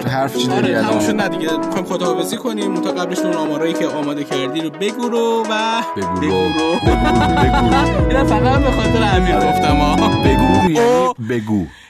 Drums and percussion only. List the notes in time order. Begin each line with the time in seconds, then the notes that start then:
0.06 kick, closed hi-hat
0.36 closed hi-hat
0.50 closed hi-hat
0.63 kick, closed hi-hat
0.92 closed hi-hat
1.07 closed hi-hat
1.20 kick
1.48 closed hi-hat
1.63 closed hi-hat
1.76 kick, closed hi-hat
2.05 closed hi-hat
2.33 kick, closed hi-hat
2.62 closed hi-hat
2.76 closed hi-hat
2.90 kick, closed hi-hat
3.18 closed hi-hat
3.33 closed hi-hat
3.46 kick
3.75 closed hi-hat
3.89 closed hi-hat
4.03 kick, closed hi-hat
4.32 closed hi-hat
4.60 kick, closed hi-hat
4.88 closed hi-hat
5.03 closed hi-hat
5.16 kick, closed hi-hat
5.45 closed hi-hat
5.59 closed hi-hat
5.73 kick
6.02 closed hi-hat
6.16 closed hi-hat
6.29 kick, closed hi-hat
6.59 closed hi-hat
6.86 kick, closed hi-hat
7.15 closed hi-hat, mid tom
7.29 closed hi-hat
7.43 kick, closed hi-hat
7.57 mid tom
7.72 closed hi-hat
7.86 closed hi-hat
7.99 kick, mid tom
8.28 closed hi-hat
8.42 mid tom
8.56 kick, closed hi-hat
8.85 closed hi-hat, mid tom
9.12 kick, closed hi-hat
9.27 mid tom
9.41 closed hi-hat
9.55 closed hi-hat
9.69 kick, closed hi-hat, mid tom
9.98 closed hi-hat
10.12 closed hi-hat, mid tom
10.26 kick
10.54 closed hi-hat, mid tom